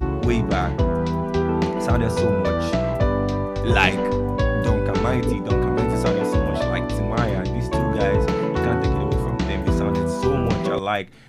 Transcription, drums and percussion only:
0.23 kick, closed hi-hat
0.51 snare, closed hi-hat
0.79 kick, closed hi-hat
1.07 closed hi-hat
1.34 closed hi-hat
1.62 snare, closed hi-hat
1.89 kick, closed hi-hat
2.17 closed hi-hat
2.45 closed hi-hat
2.73 snare, closed hi-hat
3.01 kick, closed hi-hat
3.29 closed hi-hat
3.56 closed hi-hat
3.70 kick
3.84 snare, closed hi-hat
4.12 closed hi-hat
4.39 kick, closed hi-hat
4.67 kick, closed hi-hat
4.95 snare, closed hi-hat
5.23 closed hi-hat
5.50 kick, closed hi-hat
5.78 closed hi-hat
6.06 snare, closed hi-hat
6.34 kick, closed hi-hat
6.62 closed hi-hat
6.90 closed hi-hat
7.17 snare, closed hi-hat
7.45 closed hi-hat
7.73 closed hi-hat
8.00 closed hi-hat
8.15 kick
8.28 snare, closed hi-hat
8.56 closed hi-hat
8.84 kick, closed hi-hat
9.12 kick, closed hi-hat
9.39 snare, closed hi-hat
9.67 kick, closed hi-hat
9.95 closed hi-hat
10.22 closed hi-hat
10.50 snare, closed hi-hat

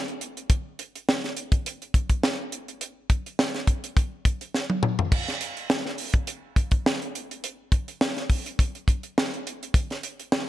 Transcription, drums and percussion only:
0.08 closed hi-hat
0.21 closed hi-hat
0.37 closed hi-hat
0.50 kick, closed hi-hat
0.79 closed hi-hat
0.95 closed hi-hat
1.09 snare
1.24 snare, closed hi-hat
1.37 closed hi-hat
1.52 kick, closed hi-hat
1.66 closed hi-hat
1.82 closed hi-hat
1.94 kick, closed hi-hat
2.09 kick, closed hi-hat
2.23 snare
2.52 closed hi-hat
2.68 closed hi-hat
2.81 closed hi-hat
3.10 kick, closed hi-hat
3.26 closed hi-hat
3.39 snare
3.54 snare, closed hi-hat
3.67 kick, closed hi-hat
3.84 closed hi-hat
3.97 kick, closed hi-hat
4.25 kick, closed hi-hat
4.41 closed hi-hat
4.54 snare
4.70 high tom
4.83 mid tom
4.99 floor tom
5.12 kick, crash
5.28 snare, closed hi-hat
5.41 closed hi-hat
5.57 closed hi-hat
5.70 snare
5.86 snare
5.98 open hi-hat
6.13 kick, closed hi-hat
6.27 closed hi-hat
6.56 kick, closed hi-hat
6.71 kick, closed hi-hat
6.86 snare
7.02 closed hi-hat
7.15 closed hi-hat
7.31 closed hi-hat
7.44 closed hi-hat
7.72 kick, closed hi-hat
7.88 closed hi-hat
8.01 snare
8.16 snare, closed hi-hat
8.30 kick, open hi-hat
8.46 closed hi-hat
8.59 kick, closed hi-hat
8.75 closed hi-hat
8.88 kick, closed hi-hat
9.03 closed hi-hat
9.18 snare
9.34 closed hi-hat
9.47 closed hi-hat
9.63 closed hi-hat
9.74 kick, closed hi-hat
9.90 snare, closed hi-hat
10.03 closed hi-hat
10.20 closed hi-hat
10.32 snare

